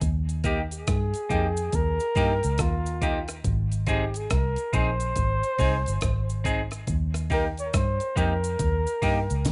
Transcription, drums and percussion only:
0.02 kick medium
0.02 closed hi-hat medium
0.02 cabasa medium
0.29 closed hi-hat medium
0.29 cabasa medium
0.44 kick medium
0.44 closed hi-hat medium
0.44 cabasa soft
0.71 closed hi-hat medium
0.71 cabasa medium
0.87 kick loud
0.87 cross-stick loud
0.87 closed hi-hat medium
0.87 cabasa medium
1.14 closed hi-hat medium
1.14 cabasa medium
1.30 kick medium
1.30 closed hi-hat medium
1.30 cabasa soft
1.57 closed hi-hat soft
1.57 cabasa medium
1.72 kick loud
1.72 closed hi-hat medium
1.72 cabasa medium
2.00 closed hi-hat soft
2.00 cabasa medium
2.15 kick loud
2.15 open hi-hat soft
2.15 cabasa medium
2.43 closed hi-hat soft
2.43 cabasa medium
2.58 kick loud
2.58 cross-stick medium
2.58 closed hi-hat medium
2.58 cabasa medium
2.86 closed hi-hat medium
2.86 cabasa medium
3.02 kick medium
3.02 closed hi-hat medium
3.02 cabasa soft
3.28 cross-stick medium
3.28 closed hi-hat soft
3.28 cabasa medium
3.45 kick loud
3.45 closed hi-hat medium
3.45 cabasa medium
3.72 closed hi-hat soft
3.72 cabasa medium
3.87 kick medium
3.87 closed hi-hat medium
3.87 cabasa soft
4.14 closed hi-hat medium
4.14 cabasa medium
4.30 kick loud
4.30 cross-stick loud
4.30 closed hi-hat medium
4.30 cabasa medium
4.56 closed hi-hat medium
4.56 cabasa medium
4.73 kick medium
4.73 closed hi-hat medium
4.73 cabasa medium
5.00 closed hi-hat medium
5.00 cabasa medium
5.16 kick loud
5.16 closed hi-hat medium
5.16 cabasa medium
5.43 closed hi-hat medium
5.43 cabasa medium
5.58 kick loud
5.58 open hi-hat medium
5.58 cabasa medium
5.86 closed hi-hat soft
5.86 cabasa medium
6.01 kick loud
6.01 cross-stick loud
6.01 closed hi-hat medium
6.01 cabasa medium
6.30 closed hi-hat soft
6.30 cabasa medium
6.45 kick medium
6.45 closed hi-hat medium
6.45 cabasa medium
6.71 cross-stick medium
6.71 closed hi-hat soft
6.71 cabasa medium
6.87 kick loud
6.87 closed hi-hat medium
6.87 cabasa medium
7.14 cross-stick medium
7.14 closed hi-hat medium
7.14 cabasa medium
7.30 kick medium
7.30 open hi-hat soft
7.30 cabasa soft
7.57 closed hi-hat soft
7.57 cabasa medium
7.74 kick loud
7.74 cross-stick loud
7.74 closed hi-hat medium
7.74 cabasa medium
8.00 closed hi-hat medium
8.00 cabasa medium
8.16 kick medium
8.16 closed hi-hat medium
8.16 cabasa soft
8.44 closed hi-hat soft
8.44 cabasa medium
8.59 kick loud
8.59 closed hi-hat medium
8.59 cabasa medium
8.87 closed hi-hat soft
8.87 cabasa medium
9.02 kick medium
9.02 open hi-hat medium
9.02 cabasa medium
9.30 closed hi-hat soft
9.30 cabasa medium
9.45 kick loud
9.45 snare medium
9.45 closed hi-hat medium
9.45 cabasa medium

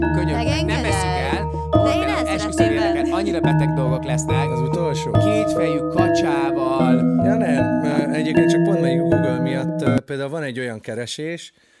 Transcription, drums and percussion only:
0.05 kendang slap soft
0.26 kendang slap soft
0.47 kendang slap soft
0.47 kendang low soft
0.90 kendang slap soft
0.90 kendang low medium
1.33 kendang high soft
1.54 kendang slap soft
1.75 kendang high medium
1.75 kendang low medium
2.17 kendang slap soft
2.60 kendang high medium
2.60 kendang low medium
3.03 kendang slap soft
3.24 kendang slap soft
3.44 kendang slap soft
3.44 kendang high soft
3.67 kendang slap soft
3.88 kendang slap soft
3.88 kendang low medium
4.30 kendang slap soft
4.30 kendang low medium
4.73 kendang high medium
4.94 kendang slap soft
5.15 kendang high medium
5.15 kendang low medium
5.57 kendang slap soft
5.99 kendang high medium
5.99 kendang low medium
6.40 kendang slap soft
6.61 kendang slap soft
6.81 kendang slap soft
7.02 kendang slap soft
7.21 kendang slap soft
7.21 kendang low soft
7.60 kendang slap soft
7.60 kendang low medium
7.99 kendang high medium
8.18 kendang slap soft
8.37 kendang high medium
8.37 kendang low medium
8.56 kendang slap soft
8.75 kendang slap soft
9.12 kendang high medium
9.12 kendang low medium
9.50 kendang slap soft
9.68 kendang slap soft
9.87 kendang slap soft
9.87 kendang high medium

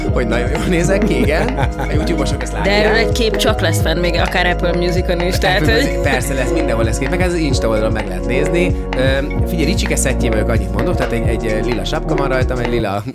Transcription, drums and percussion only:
0.00 claves medium
0.09 kick loud
0.32 claves soft
0.32 shaker medium
0.46 kick medium
0.46 shaker soft
0.55 finger snap loud
0.79 shaker medium
1.02 finger snap medium
1.16 claves soft
1.25 kick loud
1.25 shaker medium
1.48 finger snap loud
1.63 kick loud
1.63 shaker soft
1.72 shaker medium
1.86 claves medium
1.95 kick loud
2.18 claves soft
2.18 shaker medium
2.32 kick medium
2.32 shaker soft
2.41 finger snap loud
2.65 shaker medium
2.88 finger snap medium
3.11 kick loud
3.11 shaker medium
3.25 shaker soft
3.34 finger snap loud
3.49 kick loud
3.49 shaker soft
3.57 shaker medium
3.72 claves soft
3.81 kick loud
4.04 claves soft
4.04 shaker medium
4.18 kick medium
4.18 shaker soft
4.27 finger snap loud
4.51 shaker medium
4.74 finger snap medium
4.88 claves soft
4.97 kick loud
4.97 shaker soft
5.20 finger snap loud
5.35 kick loud
5.35 shaker soft
5.44 shaker medium
5.58 claves soft
5.67 kick loud
5.90 claves medium
5.90 shaker medium
6.04 kick medium
6.04 shaker soft
6.14 finger snap loud
6.37 shaker soft
6.60 finger snap medium
6.83 kick loud
6.83 shaker medium
7.06 finger snap loud
7.21 kick loud
7.21 shaker soft
7.30 shaker medium
7.44 claves medium
7.53 kick loud
7.76 claves medium
7.76 shaker soft
7.91 kick medium
7.91 shaker soft
8.00 finger snap loud
8.23 shaker medium
8.46 finger snap medium
8.60 claves medium
8.69 kick loud
8.69 shaker medium
8.93 finger snap loud
9.07 kick loud
9.07 shaker soft
9.16 shaker medium
9.30 claves medium
9.39 kick loud
9.63 claves medium
9.63 shaker medium
9.77 kick medium
9.77 shaker soft
9.86 finger snap medium
10.09 shaker medium
10.33 finger snap medium
10.55 kick loud
10.55 shaker medium
10.79 finger snap loud
10.93 kick loud
10.93 shaker soft
11.02 clap medium
11.02 shaker medium
11.16 claves medium
11.25 kick loud
11.40 cabasa soft
11.40 shaker soft
11.49 cabasa medium
11.49 claves medium
11.63 shaker medium
11.72 finger snap loud
11.86 shaker soft
11.95 cabasa medium
12.09 shaker medium
12.18 finger snap medium
12.33 claves medium
12.33 shaker soft
12.41 kick loud
12.41 cabasa medium
12.56 shaker medium
12.65 finger snap loud

